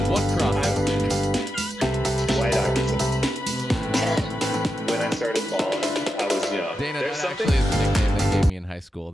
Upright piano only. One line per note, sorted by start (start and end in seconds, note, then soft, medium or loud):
0.00 0.13 G2 medium
0.00 0.13 B3 medium
0.00 0.13 G4 medium
0.00 0.13 A4 medium
0.00 0.13 F5 loud
0.16 0.32 G2 medium
0.16 0.32 B3 medium
0.16 0.32 G4 medium
0.16 0.32 A4 medium
0.16 0.32 F5 loud
0.40 0.56 G2 medium
0.40 0.56 B3 medium
0.40 0.56 G4 medium
0.40 0.56 A4 medium
0.40 0.56 F5 medium
0.63 0.74 G2 medium
0.63 0.74 B3 medium
0.63 0.74 G4 medium
0.63 0.74 A4 medium
0.63 0.74 F5 medium
0.76 1.08 G2 medium
0.76 1.08 B3 medium
0.76 1.08 G4 medium
0.76 1.08 A4 medium
0.76 1.08 F5 medium
1.10 1.36 G2 medium
1.10 1.36 B3 medium
1.10 1.36 G4 medium
1.10 1.36 A4 medium
1.10 1.36 F5 medium
1.81 2.02 C3 medium
1.81 2.02 C4 medium
1.81 2.02 G4 medium
1.81 2.02 A4 medium
1.81 2.02 E5 loud
2.05 2.21 C3 medium
2.05 2.21 C4 medium
2.05 2.21 G4 medium
2.05 2.21 A4 medium
2.05 2.21 E5 loud
2.29 2.45 C3 medium
2.29 2.45 C4 medium
2.29 2.45 G4 medium
2.29 2.45 A4 medium
2.29 2.45 E5 medium
2.52 2.63 C3 medium
2.52 2.63 C4 medium
2.52 2.63 G4 medium
2.52 2.63 A4 medium
2.52 2.63 E5 medium
2.65 2.97 C3 medium
2.65 2.97 C4 medium
2.65 2.97 G4 medium
2.65 2.97 A4 medium
2.65 2.97 E5 medium
2.99 3.25 C3 medium
2.99 3.25 C4 medium
2.99 3.25 G4 medium
2.99 3.25 A4 medium
2.99 3.25 E5 medium
3.70 3.91 A2 medium
3.70 3.91 C4 medium
3.70 3.91 A4 medium
3.70 3.91 B4 medium
3.70 3.91 G5 loud
3.94 4.10 A2 medium
3.94 4.10 C4 medium
3.94 4.10 A4 medium
3.94 4.10 B4 medium
3.94 4.10 G5 loud
4.18 4.34 A2 medium
4.18 4.34 C4 medium
4.18 4.34 A4 medium
4.18 4.34 B4 medium
4.18 4.34 G5 medium
4.41 4.52 A2 medium
4.41 4.52 C4 medium
4.41 4.52 A4 medium
4.41 4.52 B4 medium
4.41 4.52 G5 loud
4.54 4.86 A2 medium
4.54 4.86 C4 medium
4.54 4.86 A4 medium
4.54 4.86 B4 medium
4.54 4.86 G5 medium
4.88 5.14 A2 medium
4.88 5.14 C4 medium
4.88 5.14 A4 medium
4.88 5.14 B4 medium
4.88 5.14 G5 medium
5.59 5.80 D3 loud
5.59 5.80 D4 medium
5.59 5.80 F4 medium
5.59 5.80 C5 medium
5.59 5.80 E5 loud
5.83 5.99 D3 medium
5.83 5.99 D4 medium
5.83 5.99 F4 medium
5.83 5.99 C5 medium
5.83 5.99 E5 loud
6.06 6.23 D3 medium
6.06 6.23 D4 medium
6.06 6.23 F4 medium
6.06 6.23 C5 medium
6.06 6.23 E5 medium
6.30 6.41 D3 medium
6.30 6.41 D4 medium
6.30 6.41 F4 medium
6.30 6.41 C5 medium
6.30 6.41 E5 loud
6.43 6.54 D3 medium
6.43 6.54 D4 medium
6.43 6.54 F4 medium
6.43 6.54 C5 medium
6.43 6.54 E5 medium
7.48 7.69 G2 medium
7.48 7.69 B3 medium
7.48 7.69 G4 medium
7.48 7.69 A4 medium
7.48 7.69 F5 loud
7.72 7.88 G2 medium
7.72 7.88 B3 medium
7.72 7.88 G4 medium
7.72 7.88 A4 medium
7.72 7.88 F5 loud
7.95 8.12 G2 medium
7.95 8.12 B3 medium
7.95 8.12 G4 medium
7.95 8.12 A4 medium
7.95 8.12 F5 medium
8.19 8.30 G2 medium
8.19 8.30 B3 medium
8.19 8.30 G4 medium
8.19 8.30 A4 medium
8.19 8.30 F5 loud
8.32 8.50 G2 medium
8.32 8.50 B3 medium
8.32 8.50 G4 medium
8.32 8.50 A4 medium
8.32 8.50 F5 medium